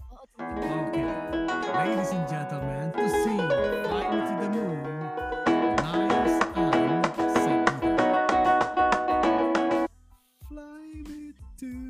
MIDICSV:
0, 0, Header, 1, 4, 480
1, 0, Start_track
1, 0, Key_signature, 4, "major"
1, 0, Tempo, 500000
1, 9476, End_track
2, 0, Start_track
2, 0, Title_t, "Nylon-string guitar"
2, 0, Program_c, 0, 24
2, 376, Note_on_c, 0, 40, 57
2, 542, Note_on_c, 0, 56, 37
2, 598, Note_on_c, 0, 63, 57
2, 679, Note_off_c, 0, 56, 0
2, 691, Note_on_c, 0, 56, 37
2, 887, Note_off_c, 0, 63, 0
2, 897, Note_on_c, 0, 64, 60
2, 988, Note_on_c, 0, 52, 46
2, 1038, Note_on_c, 0, 63, 66
2, 1039, Note_off_c, 0, 64, 0
2, 1271, Note_off_c, 0, 63, 0
2, 1273, Note_on_c, 0, 64, 60
2, 1423, Note_off_c, 0, 64, 0
2, 1423, Note_on_c, 0, 66, 58
2, 1434, Note_off_c, 0, 40, 0
2, 1445, Note_on_c, 0, 40, 47
2, 1559, Note_off_c, 0, 66, 0
2, 1559, Note_on_c, 0, 68, 60
2, 1578, Note_off_c, 0, 52, 0
2, 1581, Note_off_c, 0, 56, 0
2, 1591, Note_off_c, 0, 40, 0
2, 1595, Note_on_c, 0, 42, 53
2, 1601, Note_on_c, 0, 54, 34
2, 1611, Note_on_c, 0, 57, 36
2, 1616, Note_on_c, 0, 61, 36
2, 1666, Note_off_c, 0, 68, 0
2, 1670, Note_on_c, 0, 66, 61
2, 1774, Note_off_c, 0, 66, 0
2, 1777, Note_on_c, 0, 64, 58
2, 1884, Note_off_c, 0, 61, 0
2, 1894, Note_off_c, 0, 64, 0
2, 1895, Note_on_c, 0, 61, 58
2, 2027, Note_off_c, 0, 61, 0
2, 2027, Note_on_c, 0, 59, 62
2, 2191, Note_off_c, 0, 54, 0
2, 2202, Note_on_c, 0, 54, 45
2, 2502, Note_off_c, 0, 57, 0
2, 2514, Note_on_c, 0, 57, 36
2, 2607, Note_off_c, 0, 59, 0
2, 2794, Note_off_c, 0, 54, 0
2, 2795, Note_off_c, 0, 42, 0
2, 2798, Note_off_c, 0, 57, 0
2, 2821, Note_on_c, 0, 40, 52
2, 2858, Note_on_c, 0, 68, 66
2, 2998, Note_off_c, 0, 68, 0
2, 3009, Note_on_c, 0, 68, 69
2, 3134, Note_off_c, 0, 68, 0
2, 3139, Note_on_c, 0, 69, 74
2, 3244, Note_off_c, 0, 69, 0
2, 3251, Note_on_c, 0, 71, 72
2, 3359, Note_off_c, 0, 71, 0
2, 3359, Note_on_c, 0, 73, 71
2, 3432, Note_on_c, 0, 56, 47
2, 3492, Note_off_c, 0, 73, 0
2, 3492, Note_on_c, 0, 71, 75
2, 3563, Note_off_c, 0, 71, 0
2, 3574, Note_on_c, 0, 71, 70
2, 3685, Note_off_c, 0, 71, 0
2, 3685, Note_on_c, 0, 69, 74
2, 3731, Note_off_c, 0, 40, 0
2, 3734, Note_on_c, 0, 44, 46
2, 3746, Note_off_c, 0, 69, 0
2, 3758, Note_on_c, 0, 68, 73
2, 3846, Note_off_c, 0, 68, 0
2, 3854, Note_on_c, 0, 66, 69
2, 3883, Note_off_c, 0, 44, 0
2, 3886, Note_on_c, 0, 45, 47
2, 3937, Note_off_c, 0, 66, 0
2, 3953, Note_on_c, 0, 64, 60
2, 4018, Note_off_c, 0, 56, 0
2, 4035, Note_off_c, 0, 45, 0
2, 4037, Note_on_c, 0, 47, 54
2, 4201, Note_on_c, 0, 51, 38
2, 4333, Note_off_c, 0, 51, 0
2, 4345, Note_on_c, 0, 51, 35
2, 4492, Note_off_c, 0, 51, 0
2, 4502, Note_on_c, 0, 51, 32
2, 4542, Note_off_c, 0, 64, 0
2, 4639, Note_off_c, 0, 51, 0
2, 4642, Note_off_c, 0, 47, 0
2, 4651, Note_on_c, 0, 51, 47
2, 4809, Note_on_c, 0, 66, 36
2, 4966, Note_on_c, 0, 71, 34
2, 5096, Note_off_c, 0, 71, 0
2, 5107, Note_on_c, 0, 71, 35
2, 5233, Note_off_c, 0, 51, 0
2, 5234, Note_off_c, 0, 71, 0
2, 5236, Note_off_c, 0, 66, 0
2, 5237, Note_on_c, 0, 40, 63
2, 5241, Note_on_c, 0, 47, 71
2, 5244, Note_on_c, 0, 52, 71
2, 5248, Note_on_c, 0, 56, 82
2, 5249, Note_on_c, 0, 59, 74
2, 5253, Note_on_c, 0, 64, 80
2, 5381, Note_off_c, 0, 64, 0
2, 5386, Note_off_c, 0, 40, 0
2, 5388, Note_off_c, 0, 47, 0
2, 5389, Note_off_c, 0, 59, 0
2, 5390, Note_off_c, 0, 52, 0
2, 5392, Note_off_c, 0, 56, 0
2, 5393, Note_on_c, 0, 64, 49
2, 5400, Note_on_c, 0, 59, 47
2, 5405, Note_on_c, 0, 56, 43
2, 5413, Note_on_c, 0, 52, 39
2, 5540, Note_off_c, 0, 64, 0
2, 5544, Note_off_c, 0, 52, 0
2, 5544, Note_off_c, 0, 59, 0
2, 5546, Note_off_c, 0, 56, 0
2, 5692, Note_on_c, 0, 64, 49
2, 5697, Note_on_c, 0, 59, 43
2, 5703, Note_on_c, 0, 56, 43
2, 5710, Note_on_c, 0, 52, 42
2, 5841, Note_off_c, 0, 64, 0
2, 5842, Note_off_c, 0, 52, 0
2, 5843, Note_off_c, 0, 59, 0
2, 5845, Note_on_c, 0, 40, 70
2, 5846, Note_off_c, 0, 56, 0
2, 5850, Note_on_c, 0, 47, 71
2, 5853, Note_on_c, 0, 52, 70
2, 5858, Note_on_c, 0, 56, 75
2, 5860, Note_on_c, 0, 59, 77
2, 5866, Note_on_c, 0, 64, 82
2, 5986, Note_off_c, 0, 64, 0
2, 5988, Note_off_c, 0, 59, 0
2, 5993, Note_off_c, 0, 40, 0
2, 5995, Note_off_c, 0, 47, 0
2, 5996, Note_off_c, 0, 56, 0
2, 5997, Note_off_c, 0, 52, 0
2, 5997, Note_on_c, 0, 64, 50
2, 5999, Note_on_c, 0, 59, 47
2, 6008, Note_on_c, 0, 56, 43
2, 6012, Note_on_c, 0, 52, 42
2, 6139, Note_off_c, 0, 52, 0
2, 6144, Note_off_c, 0, 56, 0
2, 6144, Note_off_c, 0, 64, 0
2, 6145, Note_off_c, 0, 59, 0
2, 6297, Note_on_c, 0, 64, 52
2, 6303, Note_on_c, 0, 59, 44
2, 6308, Note_on_c, 0, 56, 50
2, 6312, Note_on_c, 0, 52, 41
2, 6442, Note_off_c, 0, 52, 0
2, 6445, Note_off_c, 0, 64, 0
2, 6448, Note_off_c, 0, 59, 0
2, 6448, Note_on_c, 0, 40, 70
2, 6450, Note_off_c, 0, 56, 0
2, 6451, Note_on_c, 0, 47, 74
2, 6453, Note_on_c, 0, 52, 68
2, 6459, Note_on_c, 0, 59, 75
2, 6461, Note_on_c, 0, 56, 72
2, 6462, Note_on_c, 0, 64, 77
2, 6585, Note_off_c, 0, 64, 0
2, 6595, Note_off_c, 0, 59, 0
2, 6596, Note_off_c, 0, 40, 0
2, 6597, Note_off_c, 0, 47, 0
2, 6597, Note_on_c, 0, 64, 51
2, 6598, Note_off_c, 0, 52, 0
2, 6599, Note_off_c, 0, 56, 0
2, 6606, Note_on_c, 0, 59, 46
2, 6611, Note_on_c, 0, 56, 44
2, 6615, Note_on_c, 0, 52, 43
2, 6741, Note_off_c, 0, 52, 0
2, 6744, Note_off_c, 0, 56, 0
2, 6745, Note_off_c, 0, 59, 0
2, 6745, Note_off_c, 0, 64, 0
2, 6891, Note_on_c, 0, 64, 47
2, 6899, Note_on_c, 0, 59, 46
2, 6906, Note_on_c, 0, 56, 38
2, 6913, Note_on_c, 0, 52, 41
2, 7043, Note_off_c, 0, 52, 0
2, 7043, Note_off_c, 0, 64, 0
2, 7047, Note_off_c, 0, 59, 0
2, 7048, Note_off_c, 0, 56, 0
2, 7050, Note_on_c, 0, 40, 76
2, 7054, Note_on_c, 0, 47, 71
2, 7054, Note_on_c, 0, 52, 69
2, 7058, Note_on_c, 0, 59, 71
2, 7060, Note_on_c, 0, 56, 74
2, 7063, Note_on_c, 0, 64, 83
2, 7187, Note_off_c, 0, 64, 0
2, 7192, Note_off_c, 0, 59, 0
2, 7198, Note_off_c, 0, 40, 0
2, 7198, Note_on_c, 0, 64, 54
2, 7200, Note_off_c, 0, 47, 0
2, 7200, Note_off_c, 0, 52, 0
2, 7200, Note_off_c, 0, 56, 0
2, 7203, Note_on_c, 0, 59, 48
2, 7212, Note_on_c, 0, 56, 41
2, 7217, Note_on_c, 0, 52, 44
2, 7348, Note_off_c, 0, 52, 0
2, 7348, Note_off_c, 0, 64, 0
2, 7350, Note_off_c, 0, 56, 0
2, 7350, Note_off_c, 0, 59, 0
2, 7507, Note_on_c, 0, 64, 57
2, 7514, Note_on_c, 0, 59, 45
2, 7519, Note_on_c, 0, 56, 50
2, 7524, Note_on_c, 0, 52, 44
2, 7649, Note_off_c, 0, 59, 0
2, 7650, Note_on_c, 0, 47, 72
2, 7653, Note_off_c, 0, 52, 0
2, 7653, Note_off_c, 0, 64, 0
2, 7656, Note_off_c, 0, 56, 0
2, 7657, Note_on_c, 0, 54, 71
2, 7660, Note_on_c, 0, 59, 78
2, 7663, Note_on_c, 0, 63, 80
2, 7667, Note_on_c, 0, 66, 75
2, 7797, Note_off_c, 0, 66, 0
2, 7800, Note_off_c, 0, 47, 0
2, 7803, Note_off_c, 0, 54, 0
2, 7803, Note_off_c, 0, 63, 0
2, 7805, Note_off_c, 0, 59, 0
2, 7809, Note_on_c, 0, 66, 59
2, 7815, Note_on_c, 0, 63, 46
2, 7824, Note_on_c, 0, 59, 45
2, 7955, Note_off_c, 0, 66, 0
2, 7957, Note_off_c, 0, 63, 0
2, 7962, Note_off_c, 0, 59, 0
2, 7969, Note_on_c, 0, 54, 52
2, 7973, Note_on_c, 0, 59, 52
2, 7979, Note_on_c, 0, 63, 58
2, 7986, Note_on_c, 0, 66, 61
2, 8105, Note_off_c, 0, 66, 0
2, 8108, Note_off_c, 0, 63, 0
2, 8110, Note_off_c, 0, 54, 0
2, 8112, Note_off_c, 0, 59, 0
2, 8116, Note_on_c, 0, 66, 56
2, 8120, Note_on_c, 0, 63, 49
2, 8127, Note_on_c, 0, 59, 42
2, 8259, Note_off_c, 0, 66, 0
2, 8261, Note_off_c, 0, 63, 0
2, 8262, Note_off_c, 0, 59, 0
2, 8416, Note_on_c, 0, 66, 53
2, 8428, Note_on_c, 0, 63, 48
2, 8437, Note_on_c, 0, 59, 46
2, 8703, Note_off_c, 0, 66, 0
2, 8715, Note_off_c, 0, 63, 0
2, 8715, Note_on_c, 0, 66, 50
2, 8721, Note_off_c, 0, 59, 0
2, 8726, Note_on_c, 0, 63, 46
2, 8731, Note_on_c, 0, 59, 46
2, 8856, Note_off_c, 0, 59, 0
2, 8859, Note_on_c, 0, 45, 75
2, 8860, Note_off_c, 0, 66, 0
2, 8863, Note_on_c, 0, 52, 80
2, 8866, Note_off_c, 0, 63, 0
2, 8867, Note_on_c, 0, 59, 67
2, 8870, Note_on_c, 0, 61, 77
2, 8874, Note_on_c, 0, 64, 85
2, 8996, Note_off_c, 0, 64, 0
2, 9007, Note_off_c, 0, 61, 0
2, 9008, Note_off_c, 0, 45, 0
2, 9008, Note_on_c, 0, 64, 55
2, 9010, Note_off_c, 0, 52, 0
2, 9012, Note_off_c, 0, 59, 0
2, 9018, Note_on_c, 0, 61, 46
2, 9029, Note_on_c, 0, 59, 42
2, 9157, Note_off_c, 0, 59, 0
2, 9158, Note_off_c, 0, 64, 0
2, 9160, Note_off_c, 0, 61, 0
2, 9162, Note_on_c, 0, 52, 49
2, 9168, Note_on_c, 0, 59, 56
2, 9171, Note_on_c, 0, 61, 53
2, 9179, Note_on_c, 0, 64, 62
2, 9307, Note_off_c, 0, 64, 0
2, 9310, Note_off_c, 0, 52, 0
2, 9313, Note_off_c, 0, 59, 0
2, 9315, Note_off_c, 0, 61, 0
2, 9318, Note_on_c, 0, 64, 52
2, 9327, Note_on_c, 0, 61, 47
2, 9334, Note_on_c, 0, 59, 39
2, 9461, Note_off_c, 0, 59, 0
2, 9464, Note_off_c, 0, 61, 0
2, 9464, Note_off_c, 0, 64, 0
2, 9476, End_track
3, 0, Start_track
3, 0, Title_t, "Cajon"
3, 5246, Note_on_c, 9, 36, 85
3, 5342, Note_off_c, 9, 36, 0
3, 5548, Note_on_c, 9, 38, 88
3, 5644, Note_off_c, 9, 38, 0
3, 5700, Note_on_c, 9, 36, 68
3, 5700, Note_on_c, 9, 38, 24
3, 5796, Note_off_c, 9, 36, 0
3, 5796, Note_off_c, 9, 38, 0
3, 5854, Note_on_c, 9, 36, 85
3, 5950, Note_off_c, 9, 36, 0
3, 6155, Note_on_c, 9, 36, 64
3, 6155, Note_on_c, 9, 38, 92
3, 6251, Note_off_c, 9, 36, 0
3, 6251, Note_off_c, 9, 38, 0
3, 6458, Note_on_c, 9, 36, 99
3, 6458, Note_on_c, 9, 38, 28
3, 6554, Note_off_c, 9, 36, 0
3, 6554, Note_off_c, 9, 38, 0
3, 6757, Note_on_c, 9, 38, 88
3, 6853, Note_off_c, 9, 38, 0
3, 6907, Note_on_c, 9, 36, 65
3, 7003, Note_off_c, 9, 36, 0
3, 7062, Note_on_c, 9, 36, 89
3, 7158, Note_off_c, 9, 36, 0
3, 7364, Note_on_c, 9, 36, 72
3, 7364, Note_on_c, 9, 38, 97
3, 7460, Note_off_c, 9, 36, 0
3, 7460, Note_off_c, 9, 38, 0
3, 7665, Note_on_c, 9, 36, 91
3, 7761, Note_off_c, 9, 36, 0
3, 7958, Note_on_c, 9, 38, 88
3, 8054, Note_off_c, 9, 38, 0
3, 8114, Note_on_c, 9, 36, 62
3, 8210, Note_off_c, 9, 36, 0
3, 8264, Note_on_c, 9, 36, 86
3, 8360, Note_off_c, 9, 36, 0
3, 8566, Note_on_c, 9, 38, 98
3, 8662, Note_off_c, 9, 38, 0
3, 8715, Note_on_c, 9, 38, 30
3, 8811, Note_off_c, 9, 38, 0
3, 8863, Note_on_c, 9, 36, 94
3, 8863, Note_on_c, 9, 38, 27
3, 8959, Note_off_c, 9, 36, 0
3, 8959, Note_off_c, 9, 38, 0
3, 9167, Note_on_c, 9, 38, 87
3, 9263, Note_off_c, 9, 38, 0
3, 9322, Note_on_c, 9, 36, 65
3, 9418, Note_off_c, 9, 36, 0
3, 9476, End_track
4, 0, Start_track
4, 0, Title_t, "Muted nylon-string guitar strokes"
4, 5548, Note_on_c, 9, 29, 62
4, 5644, Note_off_c, 9, 29, 0
4, 6149, Note_on_c, 9, 29, 63
4, 6245, Note_off_c, 9, 29, 0
4, 6749, Note_on_c, 9, 29, 72
4, 6845, Note_off_c, 9, 29, 0
4, 7357, Note_on_c, 9, 29, 67
4, 7453, Note_off_c, 9, 29, 0
4, 8269, Note_on_c, 9, 29, 62
4, 8365, Note_off_c, 9, 29, 0
4, 9476, End_track
0, 0, End_of_file